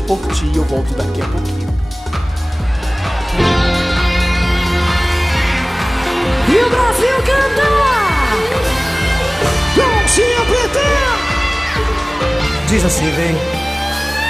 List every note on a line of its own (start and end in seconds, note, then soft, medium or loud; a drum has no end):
0.00 0.19 B3 medium
0.00 2.43 C#4 medium
0.00 0.19 D#4 medium
0.00 0.47 D#4 medium
0.00 0.19 F#4 medium
0.00 0.19 G#4 medium
0.00 0.47 G#4 medium
0.00 1.68 B4 loud
0.00 0.47 E6 medium
0.08 open hi-hat loud
0.08 tambourine loud
0.23 0.66 C#2 medium
0.23 0.30 B3 medium
0.23 0.30 D#4 medium
0.23 0.30 F#4 medium
0.23 0.30 G#4 medium
0.23 cross-stick medium
0.23 closed hi-hat medium
0.23 tambourine soft
0.31 kick loud
0.31 clap loud
0.31 tambourine soft
0.46 closed hi-hat soft
0.46 tambourine soft
0.54 0.65 B3 medium
0.54 0.65 D#4 medium
0.54 0.65 F#4 medium
0.54 0.65 B4 medium
0.54 4.26 F#5 medium
0.54 open hi-hat medium
0.54 tambourine loud
0.69 0.76 C#2 loud
0.69 0.76 B3 medium
0.69 0.76 D#4 medium
0.69 0.76 F#4 medium
0.69 0.76 G#4 medium
0.69 closed hi-hat medium
0.69 tambourine soft
0.77 kick loud
0.77 tambourine medium
0.91 closed hi-hat soft
0.91 tambourine soft
1.00 1.67 F#2 loud
1.00 1.12 B3 medium
1.00 1.12 D#4 medium
1.00 1.12 F#4 medium
1.00 1.12 G#4 medium
1.00 cross-stick medium
1.00 open hi-hat loud
1.00 tambourine medium
1.15 1.66 B3 medium
1.15 1.66 D#4 medium
1.15 1.66 F#4 medium
1.15 1.66 G#4 medium
1.15 closed hi-hat medium
1.15 tambourine soft
1.22 kick loud
1.22 clap loud
1.22 tambourine medium
1.38 cross-stick medium
1.38 closed hi-hat soft
1.38 tambourine soft
1.45 open hi-hat medium
1.45 tambourine loud
1.60 closed hi-hat medium
1.60 tambourine soft
1.68 1.81 D#2 medium
1.68 5.35 D#4 medium
1.68 kick loud
1.68 tambourine medium
1.83 tambourine soft
1.91 4.26 C#5 medium
1.91 open hi-hat medium
1.91 tambourine loud
2.06 2.49 D#2 medium
2.06 cross-stick medium
2.06 closed hi-hat medium
2.06 tambourine soft
2.14 kick loud
2.14 clap loud
2.14 tambourine medium
2.29 closed hi-hat soft
2.29 tambourine soft
2.36 open hi-hat medium
2.36 tambourine medium
2.52 2.59 D#2 loud
2.52 closed hi-hat medium
2.52 tambourine soft
2.60 2.95 A#1 medium
2.60 kick loud
2.60 tambourine medium
2.75 closed hi-hat soft
2.75 tambourine soft
2.83 cross-stick medium
2.83 open hi-hat loud
2.83 tambourine loud
2.98 3.05 F#2 medium
2.98 closed hi-hat medium
2.98 tambourine soft
3.05 kick loud
3.05 clap loud
3.05 tambourine medium
3.21 cross-stick medium
3.21 closed hi-hat soft
3.21 tambourine soft
3.28 3.42 D#1 medium
3.28 open hi-hat medium
3.28 tambourine loud
3.43 closed hi-hat medium
3.43 tambourine soft
3.51 kick loud
3.51 tambourine medium
3.67 tambourine soft
3.74 open hi-hat medium
3.74 tambourine medium
3.82 5.35 A#5 medium
3.88 4.32 B1 medium
3.88 5.35 B4 medium
3.88 cross-stick medium
3.88 closed hi-hat medium
3.88 tambourine soft
3.96 kick loud
3.96 clap loud
3.96 tambourine soft
4.12 closed hi-hat soft
4.12 tambourine soft
4.20 open hi-hat medium
4.20 tambourine medium
4.35 4.42 B1 loud
4.35 closed hi-hat medium
4.35 tambourine soft
4.42 kick loud
4.42 tambourine soft
4.58 closed hi-hat soft
4.58 tambourine soft
4.66 5.33 D#2 loud
4.66 cross-stick medium
4.66 open hi-hat loud
4.66 tambourine medium
4.81 closed hi-hat medium
4.81 tambourine soft
4.89 kick loud
4.89 clap loud
4.89 tambourine medium
5.04 cross-stick medium
5.04 closed hi-hat soft
5.04 tambourine soft
5.12 open hi-hat medium
5.12 tambourine medium
5.27 closed hi-hat medium
5.27 tambourine soft
5.35 kick loud
5.58 open hi-hat medium
5.80 kick loud
5.80 clap loud
6.03 open hi-hat medium
6.26 kick loud
6.49 open hi-hat medium
6.72 kick loud
6.72 clap loud
6.95 open hi-hat medium
7.18 kick loud
7.41 open hi-hat medium
7.64 kick loud
7.64 clap loud
7.87 open hi-hat medium
8.10 kick loud
8.32 open hi-hat loud
8.55 kick loud
8.55 clap loud
8.78 open hi-hat medium
9.01 kick loud
9.24 open hi-hat loud
9.47 kick loud
9.47 clap loud
9.70 open hi-hat medium
9.93 kick loud
10.16 open hi-hat loud
10.38 kick loud
10.38 clap loud
10.61 open hi-hat medium
10.84 kick loud
11.07 open hi-hat loud
11.30 kick loud
11.30 clap loud
11.53 open hi-hat medium
11.76 kick loud
11.98 open hi-hat loud
12.21 kick loud
12.21 clap loud
12.44 open hi-hat medium
12.67 kick loud
12.67 floor tom loud
12.67 crash medium